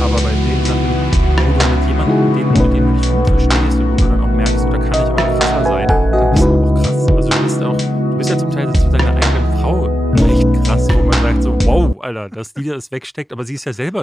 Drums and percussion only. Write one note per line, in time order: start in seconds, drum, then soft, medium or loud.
0.18 closed hi-hat medium
0.65 closed hi-hat medium
1.13 kick loud
1.13 closed hi-hat medium
1.38 cross-stick loud
1.60 clap loud
1.60 closed hi-hat medium
2.56 kick loud
2.56 closed hi-hat medium
3.03 closed hi-hat medium
3.27 kick loud
3.51 clap loud
3.51 closed hi-hat medium
3.98 kick loud
3.98 closed hi-hat medium
4.46 closed hi-hat medium
4.94 closed hi-hat medium
5.18 cross-stick loud
5.41 clap loud
5.41 closed hi-hat medium
5.89 kick loud
6.36 kick loud
6.36 closed hi-hat medium
6.84 closed hi-hat medium
7.08 kick loud
7.31 clap loud
7.31 closed hi-hat medium
7.79 closed hi-hat medium
8.27 closed hi-hat medium
8.75 kick loud
8.75 closed hi-hat medium
8.99 cross-stick medium
9.22 clap loud
9.22 closed hi-hat medium
10.17 kick loud
10.17 closed hi-hat medium
10.65 closed hi-hat medium
10.89 kick loud
10.89 cross-stick medium
11.13 clap loud
11.13 closed hi-hat medium
11.60 kick loud
11.60 closed hi-hat medium